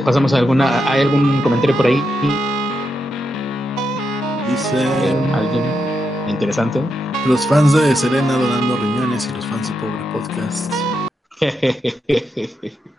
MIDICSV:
0, 0, Header, 1, 3, 480
1, 0, Start_track
1, 0, Tempo, 632911
1, 1571, Time_signature, 4, 2, 24, 8
1, 8405, End_track
2, 0, Start_track
2, 0, Title_t, "Tenor saxophone"
2, 0, Program_c, 0, 66
2, 456, Note_on_c, 0, 68, 100
2, 919, Note_off_c, 0, 68, 0
2, 939, Note_on_c, 0, 68, 91
2, 1090, Note_off_c, 0, 68, 0
2, 1098, Note_on_c, 0, 71, 81
2, 1250, Note_off_c, 0, 71, 0
2, 1267, Note_on_c, 0, 68, 90
2, 1420, Note_on_c, 0, 66, 97
2, 1432, Note_off_c, 0, 68, 0
2, 1726, Note_off_c, 0, 66, 0
2, 1737, Note_on_c, 0, 68, 114
2, 2200, Note_off_c, 0, 68, 0
2, 2861, Note_on_c, 0, 71, 90
2, 3024, Note_on_c, 0, 68, 80
2, 3035, Note_off_c, 0, 71, 0
2, 3173, Note_off_c, 0, 68, 0
2, 3198, Note_on_c, 0, 63, 81
2, 3356, Note_on_c, 0, 61, 84
2, 3367, Note_off_c, 0, 63, 0
2, 3499, Note_off_c, 0, 61, 0
2, 3516, Note_on_c, 0, 56, 92
2, 3659, Note_off_c, 0, 56, 0
2, 3675, Note_on_c, 0, 54, 87
2, 3836, Note_on_c, 0, 51, 98
2, 3847, Note_off_c, 0, 54, 0
2, 3979, Note_off_c, 0, 51, 0
2, 3999, Note_on_c, 0, 51, 101
2, 4917, Note_off_c, 0, 51, 0
2, 5419, Note_on_c, 0, 73, 107
2, 5568, Note_off_c, 0, 73, 0
2, 5573, Note_on_c, 0, 70, 86
2, 5728, Note_on_c, 0, 73, 97
2, 5740, Note_off_c, 0, 70, 0
2, 5894, Note_on_c, 0, 70, 84
2, 5906, Note_off_c, 0, 73, 0
2, 6056, Note_on_c, 0, 68, 85
2, 6067, Note_off_c, 0, 70, 0
2, 6215, Note_on_c, 0, 65, 82
2, 6227, Note_off_c, 0, 68, 0
2, 6379, Note_on_c, 0, 68, 96
2, 6391, Note_off_c, 0, 65, 0
2, 6528, Note_off_c, 0, 68, 0
2, 6533, Note_on_c, 0, 68, 96
2, 6997, Note_off_c, 0, 68, 0
2, 8126, Note_on_c, 0, 71, 106
2, 8295, Note_on_c, 0, 66, 95
2, 8307, Note_off_c, 0, 71, 0
2, 8405, Note_off_c, 0, 66, 0
2, 8405, End_track
3, 0, Start_track
3, 0, Title_t, "Overdriven electric guitar"
3, 0, Program_c, 1, 29
3, 0, Note_on_c, 1, 44, 74
3, 0, Note_on_c, 1, 51, 92
3, 95, Note_off_c, 1, 44, 0
3, 96, Note_off_c, 1, 51, 0
3, 127, Note_on_c, 1, 44, 70
3, 130, Note_on_c, 1, 53, 80
3, 405, Note_off_c, 1, 44, 0
3, 407, Note_off_c, 1, 53, 0
3, 431, Note_on_c, 1, 44, 69
3, 438, Note_on_c, 1, 53, 86
3, 589, Note_off_c, 1, 44, 0
3, 593, Note_off_c, 1, 53, 0
3, 605, Note_on_c, 1, 44, 87
3, 610, Note_on_c, 1, 51, 114
3, 1053, Note_off_c, 1, 44, 0
3, 1056, Note_off_c, 1, 51, 0
3, 1084, Note_on_c, 1, 44, 80
3, 1089, Note_on_c, 1, 51, 83
3, 1364, Note_off_c, 1, 44, 0
3, 1367, Note_off_c, 1, 51, 0
3, 1392, Note_on_c, 1, 44, 77
3, 1393, Note_on_c, 1, 51, 78
3, 1550, Note_off_c, 1, 44, 0
3, 1551, Note_off_c, 1, 51, 0
3, 1567, Note_on_c, 1, 49, 70
3, 1571, Note_on_c, 1, 56, 99
3, 2014, Note_off_c, 1, 49, 0
3, 2016, Note_off_c, 1, 56, 0
3, 2046, Note_on_c, 1, 49, 78
3, 2049, Note_on_c, 1, 58, 90
3, 2325, Note_off_c, 1, 49, 0
3, 2327, Note_off_c, 1, 58, 0
3, 2360, Note_on_c, 1, 49, 67
3, 2365, Note_on_c, 1, 58, 82
3, 2514, Note_off_c, 1, 49, 0
3, 2517, Note_off_c, 1, 58, 0
3, 2530, Note_on_c, 1, 49, 97
3, 2536, Note_on_c, 1, 56, 99
3, 2976, Note_off_c, 1, 49, 0
3, 2979, Note_off_c, 1, 56, 0
3, 3005, Note_on_c, 1, 49, 75
3, 3006, Note_on_c, 1, 56, 85
3, 3285, Note_off_c, 1, 49, 0
3, 3285, Note_off_c, 1, 56, 0
3, 3318, Note_on_c, 1, 49, 75
3, 3326, Note_on_c, 1, 56, 95
3, 3474, Note_off_c, 1, 49, 0
3, 3478, Note_off_c, 1, 56, 0
3, 3483, Note_on_c, 1, 44, 74
3, 3487, Note_on_c, 1, 51, 93
3, 3933, Note_off_c, 1, 44, 0
3, 3935, Note_off_c, 1, 51, 0
3, 3965, Note_on_c, 1, 44, 70
3, 3968, Note_on_c, 1, 53, 82
3, 4245, Note_off_c, 1, 44, 0
3, 4246, Note_off_c, 1, 53, 0
3, 4273, Note_on_c, 1, 44, 69
3, 4279, Note_on_c, 1, 53, 80
3, 4431, Note_off_c, 1, 44, 0
3, 4434, Note_off_c, 1, 53, 0
3, 4449, Note_on_c, 1, 44, 87
3, 4452, Note_on_c, 1, 51, 94
3, 4895, Note_off_c, 1, 44, 0
3, 4897, Note_off_c, 1, 51, 0
3, 4931, Note_on_c, 1, 44, 67
3, 4937, Note_on_c, 1, 51, 81
3, 5208, Note_off_c, 1, 44, 0
3, 5211, Note_off_c, 1, 51, 0
3, 5235, Note_on_c, 1, 44, 73
3, 5240, Note_on_c, 1, 51, 85
3, 5392, Note_off_c, 1, 44, 0
3, 5394, Note_off_c, 1, 51, 0
3, 5404, Note_on_c, 1, 49, 80
3, 5409, Note_on_c, 1, 56, 87
3, 5853, Note_off_c, 1, 49, 0
3, 5855, Note_off_c, 1, 56, 0
3, 5883, Note_on_c, 1, 49, 84
3, 5888, Note_on_c, 1, 58, 91
3, 6164, Note_off_c, 1, 49, 0
3, 6166, Note_off_c, 1, 58, 0
3, 6194, Note_on_c, 1, 49, 66
3, 6196, Note_on_c, 1, 58, 80
3, 6351, Note_off_c, 1, 49, 0
3, 6352, Note_off_c, 1, 58, 0
3, 6361, Note_on_c, 1, 49, 96
3, 6365, Note_on_c, 1, 56, 95
3, 6811, Note_off_c, 1, 49, 0
3, 6813, Note_off_c, 1, 56, 0
3, 6840, Note_on_c, 1, 49, 80
3, 6843, Note_on_c, 1, 56, 87
3, 7122, Note_off_c, 1, 49, 0
3, 7123, Note_off_c, 1, 56, 0
3, 7146, Note_on_c, 1, 49, 70
3, 7151, Note_on_c, 1, 56, 80
3, 7307, Note_off_c, 1, 49, 0
3, 7309, Note_off_c, 1, 56, 0
3, 7315, Note_on_c, 1, 44, 74
3, 7320, Note_on_c, 1, 51, 95
3, 7767, Note_off_c, 1, 44, 0
3, 7770, Note_off_c, 1, 51, 0
3, 7804, Note_on_c, 1, 44, 79
3, 7805, Note_on_c, 1, 53, 95
3, 8083, Note_off_c, 1, 44, 0
3, 8084, Note_off_c, 1, 53, 0
3, 8110, Note_on_c, 1, 44, 75
3, 8113, Note_on_c, 1, 53, 74
3, 8268, Note_off_c, 1, 44, 0
3, 8270, Note_off_c, 1, 53, 0
3, 8281, Note_on_c, 1, 44, 94
3, 8288, Note_on_c, 1, 51, 103
3, 8405, Note_off_c, 1, 44, 0
3, 8405, Note_off_c, 1, 51, 0
3, 8405, End_track
0, 0, End_of_file